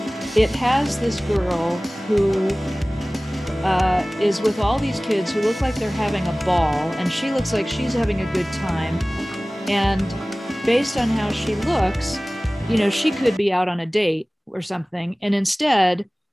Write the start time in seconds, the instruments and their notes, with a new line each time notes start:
Already playing: felt piano G3 A3 C#4 E4, violin section A3 G4 C#5 E5
0.06 snare
0.21 snare, open hi-hat
0.38 kick
0.53 fingered electric bass D2, snare, ride, tambourine
0.71 snare
0.85 felt piano G3 B3 D4 E4, snare, ride
1.04 ride
1.18 fingered electric bass D2, violin section B3 B4 E5, ride
1.34 felt piano G3 B3 D4 E4, kick
1.48 felt piano G3 B3, snare, ride
1.53 felt piano D4 E4
1.69 snare
1.84 snare, ride, tambourine
2.17 fingered electric bass A1, ride
2.30 felt piano G3 B3, ride
2.35 felt piano D4 E4
2.49 fingered electric bass D2, ride
2.67 snare
2.81 kick, ride
3.00 snare
3.14 snare, ride, tambourine
3.32 snare
3.46 fingered electric bass D2, felt piano E3 A3 D4 E4, ride
3.80 fingered electric bass D2, violin section A3 E4, muted trumpet A4, kick, ride
3.95 felt piano E3 A3 D4 E4, snare
4.09 felt piano E3 A3, ride
4.14 felt piano D4 E4
4.44 snare, ride, tambourine
4.62 kick
4.78 fingered electric bass A1, ride
4.91 felt piano E3 A3
4.96 felt piano D4 E4
5.11 ride
5.27 muted trumpet A4, snare
5.42 snare, open hi-hat
5.60 kick
5.75 fingered electric bass D2, snare, ride, tambourine
5.93 snare
6.06 felt piano E3 A3 D4 E4, snare, ride
6.25 ride
6.41 fingered electric bass D2, muted trumpet E4, ride
6.56 felt piano E3 A3 D4 E4, kick
6.70 felt piano E3 A3, snare, ride
6.75 felt piano D4 E4
6.90 muted trumpet E4, snare
7.06 snare, ride, tambourine
7.38 fingered electric bass A1, ride
7.53 felt piano E3 A3, ride
7.57 felt piano D4 E4
7.71 fingered electric bass D2, ride
7.89 snare
8.03 kick, ride
8.21 muted trumpet E4
8.35 snare, ride, tambourine
8.53 snare
8.68 fingered electric bass E2, felt piano G3 A3 C#4 E4, ride
9.01 fingered electric bass D2, violin section G4 C#5, muted trumpet C#5, kick, ride
9.17 felt piano G3 A3 C#4 E4, snare
9.31 felt piano G3 A3, ride
9.35 felt piano C#4 E4
9.67 snare, ride, tambourine
9.84 kick
9.99 fingered electric bass A1, ride
10.13 felt piano G3 A3
10.18 felt piano C#4 E4
10.32 ride
10.49 muted trumpet C#5, snare
10.64 snare, ride
10.82 snare, ride
10.97 fingered electric bass D2, snare, ride, tambourine
11.14 snare
11.28 felt piano G3 B3 D4 E4, snare, ride
11.47 snare, ride
11.62 fingered electric bass D2, violin section B3 D5 E5, muted trumpet A4, ride
11.78 felt piano G3 B3 D4 E4, kick
11.91 felt piano G3 B3, kick, ride
11.96 felt piano D4 E4
12.13 muted trumpet G4, snare
12.27 ride, tambourine
12.44 kick, ride
12.60 fingered electric bass A1
12.74 felt piano G3 B3, ride
12.79 felt piano D4 E4
12.93 ride
13.11 snare
13.26 snare, ride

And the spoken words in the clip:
it has this girl who uh, is with all these kids who look like they're having a ball, and she looks like she's having a good time. And based on how she looks, you know, she could be out on a date or something, and instead,